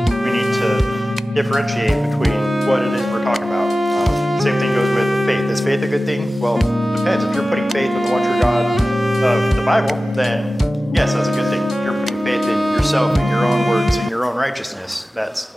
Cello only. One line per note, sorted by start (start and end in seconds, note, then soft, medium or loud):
0.07 1.89 A#2 medium
1.89 2.22 D3 medium
2.26 4.03 C#3 medium
4.07 4.39 D3 medium
6.62 8.39 A#2 medium
8.43 8.76 B2 medium
8.80 10.60 A#2 medium
10.61 10.94 D3 medium
10.98 12.75 C#3 loud
12.79 13.12 D3 medium
13.16 14.09 C#3 medium